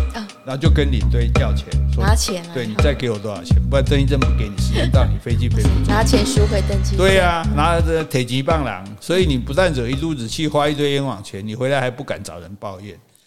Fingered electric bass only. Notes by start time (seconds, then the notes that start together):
0.66 C#2
1.02 B1
1.37 C#2
1.73 C#2
3.51 B1
3.87 A#1
4.23 B1
4.58 B1
4.94 G#1
5.30 F#1
5.51 A#1
5.65 G#1
6.01 B1
6.37 C#2
6.73 B1
7.09 C#2
7.44 C#2
9.22 B1
9.58 A#1
9.93 B1
10.29 B1